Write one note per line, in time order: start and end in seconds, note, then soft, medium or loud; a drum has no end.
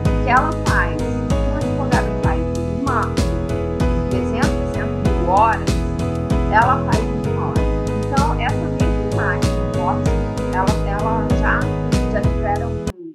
0.00 2.20 D#3 medium
0.00 2.20 G#3 medium
0.00 0.06 B3 loud
0.00 4.70 B3 medium
0.00 0.06 D#4 loud
0.00 0.06 G#4 loud
0.00 10.02 G#4 medium
0.00 0.06 B4 loud
0.05 0.31 G#1 loud
0.05 0.95 G#2 medium
0.05 0.28 B3 loud
0.05 0.28 D#4 loud
0.05 0.29 G#4 loud
0.05 0.29 B4 loud
0.05 kick loud
0.05 ride medium
0.37 0.63 G#1 medium
0.37 0.60 B3 medium
0.37 0.60 D#4 medium
0.37 0.60 G#4 medium
0.37 0.60 B4 medium
0.37 ride medium
0.52 ride soft
0.67 0.93 G#1 medium
0.67 0.91 B3 medium
0.67 0.91 D#4 medium
0.67 0.91 G#4 medium
0.67 0.91 B4 medium
0.67 kick loud
0.67 snare loud
0.67 ride medium
0.67 tambourine medium
0.99 1.25 G#1 loud
0.99 1.22 B3 medium
0.99 1.22 D#4 medium
0.99 1.23 G#4 medium
0.99 1.22 A#4 loud
0.99 floor tom medium
0.99 ride medium
1.30 1.56 G#1 loud
1.30 1.53 B3 loud
1.30 1.53 D#4 loud
1.30 1.54 G#4 medium
1.30 1.54 C#5 loud
1.30 kick loud
1.30 ride medium
1.61 1.87 G#1 medium
1.61 1.84 B3 medium
1.61 1.85 D#4 medium
1.61 1.85 G#4 medium
1.61 1.85 B4 medium
1.61 floor tom medium
1.61 ride medium
1.91 2.18 B1 medium
1.91 2.15 B3 loud
1.91 2.15 D#4 loud
1.91 2.16 G#4 medium
1.91 2.16 B4 loud
1.91 2.07 G#5 medium
1.91 kick loud
1.91 snare loud
1.91 ride medium
1.91 tambourine medium
2.08 2.52 E5 medium
2.23 2.76 E1 loud
2.23 7.51 E3 medium
2.23 3.13 E3 medium
2.23 12.90 G#3 medium
2.23 2.73 B3 loud
2.23 2.74 E4 medium
2.23 2.74 G#4 medium
2.23 2.74 B4 loud
2.23 kick loud
2.23 floor tom medium
2.23 ride medium
2.55 ride medium
2.86 3.12 E1 loud
2.86 3.10 B3 medium
2.86 3.10 E4 medium
2.86 3.10 G#4 medium
2.86 3.10 A#4 medium
2.86 ride medium
3.03 ride soft
3.18 3.43 E1 loud
3.18 3.41 B3 medium
3.18 3.41 E4 medium
3.18 3.41 G#4 medium
3.18 3.41 C#5 loud
3.18 kick loud
3.18 snare loud
3.18 ride medium
3.18 tambourine medium
3.49 3.75 E1 medium
3.49 3.72 B3 medium
3.49 3.73 E4 medium
3.49 3.72 G#4 medium
3.49 3.73 B4 medium
3.49 floor tom medium
3.49 ride medium
3.80 4.06 E1 loud
3.80 4.03 B3 loud
3.80 4.04 E4 loud
3.80 4.03 G#4 loud
3.80 4.04 B4 loud
3.80 kick loud
3.80 ride medium
4.11 4.37 E1 loud
4.11 4.35 B3 medium
4.11 4.35 E4 medium
4.11 4.35 G#4 medium
4.11 4.35 A#4 medium
4.11 floor tom medium
4.11 ride medium
4.43 4.69 E1 medium
4.43 4.66 B3 loud
4.43 4.66 E4 loud
4.43 4.66 G#4 loud
4.43 4.67 C#5 loud
4.43 kick loud
4.43 snare loud
4.43 ride medium
4.43 tambourine medium
4.73 5.06 F#1 loud
4.73 5.64 E3 medium
4.73 4.97 B3 medium
4.73 7.53 C#4 medium
4.73 4.97 E4 medium
4.73 4.97 G#4 medium
4.73 4.97 B4 loud
4.73 floor tom medium
4.73 ride medium
5.05 5.31 E1 loud
5.05 5.28 B3 loud
5.05 5.28 E4 loud
5.05 5.29 G#4 loud
5.05 5.28 B4 loud
5.05 kick loud
5.05 ride medium
5.36 5.63 E1 medium
5.36 5.60 B3 medium
5.36 5.60 E4 medium
5.36 5.60 G#4 medium
5.36 5.60 B4 medium
5.36 ride medium
5.53 ride soft
5.68 5.94 E1 medium
5.68 5.91 B3 medium
5.68 5.92 E4 medium
5.68 5.91 G#4 medium
5.68 5.92 B4 loud
5.68 kick loud
5.68 snare loud
5.68 ride medium
5.68 tambourine medium
5.98 6.24 E1 loud
5.98 6.23 B3 medium
5.98 6.23 E4 medium
5.98 6.23 G#4 medium
5.98 6.23 B4 medium
5.98 floor tom medium
5.98 ride medium
6.15 ride soft
6.30 6.56 E1 loud
6.30 6.54 B3 loud
6.30 6.54 E4 medium
6.30 6.54 G#4 medium
6.30 6.54 B4 loud
6.30 kick loud
6.30 ride medium
6.61 6.93 E1 medium
6.61 6.85 B3 medium
6.61 6.85 E4 medium
6.61 6.85 G#4 medium
6.61 6.86 C#5 medium
6.61 floor tom medium
6.61 ride medium
6.93 7.19 F#1 medium
6.93 7.16 B3 loud
6.93 7.17 E4 medium
6.93 7.17 G#4 medium
6.93 7.17 B4 loud
6.93 kick loud
6.93 snare loud
6.93 ride medium
6.93 tambourine medium
7.23 7.50 F#1 medium
7.23 7.48 B3 medium
7.23 7.48 E4 medium
7.23 7.48 G#4 medium
7.23 7.48 A#4 loud
7.23 floor tom medium
7.23 ride medium
7.55 7.81 G#1 loud
7.55 8.46 G#2 medium
7.55 12.20 D#3 medium
7.55 12.20 B3 medium
7.55 7.79 B3 loud
7.55 7.79 D#4 loud
7.55 7.80 G#4 loud
7.55 7.80 B4 loud
7.55 kick loud
7.55 ride medium
7.85 8.12 G#1 loud
7.85 8.11 B3 medium
7.85 8.11 D#4 medium
7.85 8.11 G#4 medium
7.85 8.11 B4 medium
7.85 ride medium
8.03 ride soft
8.18 8.43 G#1 medium
8.18 8.42 B3 medium
8.18 8.42 D#4 medium
8.18 8.42 G#4 medium
8.18 8.42 A#4 medium
8.18 kick loud
8.18 snare loud
8.18 ride medium
8.18 tambourine medium
8.48 8.74 G#1 loud
8.48 8.73 B3 medium
8.48 8.73 D#4 medium
8.48 8.73 G#4 medium
8.48 8.73 B4 medium
8.48 floor tom medium
8.48 ride medium
8.80 9.06 G#1 loud
8.80 9.04 B3 loud
8.80 9.04 D#4 loud
8.80 9.04 G#4 loud
8.80 9.04 B4 loud
8.80 kick loud
8.80 ride medium
9.11 9.37 G#1 loud
9.11 9.35 B3 medium
9.11 9.35 D#4 medium
9.11 9.35 G#4 medium
9.11 9.35 C#5 medium
9.11 floor tom medium
9.11 ride medium
9.42 9.69 A#1 medium
9.42 9.66 B3 loud
9.42 9.66 D#4 loud
9.42 9.66 G#4 loud
9.42 9.66 C#5 loud
9.42 kick loud
9.42 snare loud
9.42 ride medium
9.42 tambourine medium
9.74 10.05 F#1 medium
9.74 9.97 B3 medium
9.74 9.97 D#4 medium
9.74 9.97 G#4 medium
9.74 9.98 C#5 loud
9.74 floor tom medium
9.74 ride medium
10.05 10.31 G#1 loud
10.05 10.96 G#2 medium
10.05 10.29 B3 loud
10.05 10.29 D#4 loud
10.05 10.29 G#4 loud
10.05 12.22 A#4 medium
10.05 10.29 A#4 loud
10.05 kick loud
10.05 ride medium
10.36 10.62 G#1 medium
10.36 10.60 B3 medium
10.36 10.60 D#4 medium
10.36 10.60 G#4 medium
10.36 10.60 B4 medium
10.36 ride medium
10.53 ride soft
10.68 10.94 G#1 loud
10.68 10.92 B3 medium
10.68 10.92 D#4 medium
10.68 10.92 G#4 medium
10.68 10.92 B4 loud
10.68 kick loud
10.68 snare loud
10.68 ride medium
10.68 tambourine medium
10.99 11.25 G#1 loud
10.99 11.22 B3 medium
10.99 11.23 D#4 medium
10.99 11.23 G#4 medium
10.99 11.23 B4 medium
10.99 floor tom medium
10.99 ride medium
11.30 11.56 G#1 loud
11.30 11.54 B3 loud
11.30 11.54 D#4 loud
11.30 11.54 G#4 loud
11.30 11.54 C#5 loud
11.30 kick loud
11.30 ride medium
11.61 11.87 G#1 medium
11.61 11.85 B3 medium
11.61 11.85 D#4 medium
11.61 11.85 G#4 medium
11.61 11.86 B4 loud
11.61 floor tom medium
11.61 ride medium
11.92 12.19 B1 medium
11.92 12.16 B3 loud
11.92 12.16 D#4 loud
11.92 12.16 G#4 medium
11.92 12.16 B4 loud
11.92 kick loud
11.92 snare loud
11.92 ride medium
11.92 tambourine medium
12.23 12.75 E1 loud
12.23 12.90 E3 medium
12.23 12.75 B3 medium
12.23 12.90 B3 medium
12.23 12.74 E4 medium
12.23 12.75 G#4 medium
12.23 12.90 G#4 medium
12.23 12.74 B4 loud
12.23 kick loud
12.23 floor tom medium
12.23 ride medium
12.56 ride medium
12.87 12.90 E1 loud
12.87 12.90 B3 medium
12.87 12.90 E4 medium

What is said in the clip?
que ela faz, o que um advogado faz em, uma, um, em 360 mil horas, ela faz em uma hora. Então, essa mesma máquina, Watson, ela, ela já, já tiveram